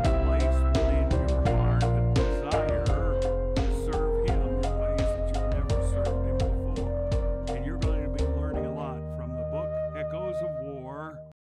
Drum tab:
HH |x-x-x-xxx-x-x-x-|x-x-x-x-x-x-x-x-|x-x-x-x-x-x-x-x-|----------------|
SD |----o-------o---|----o-------o---|----------------|----------------|
FT |------o--------o|---------------o|----------------|----------------|
BD |o---o---o---o---|o---o---o---o---|o---o---o---o---|----------------|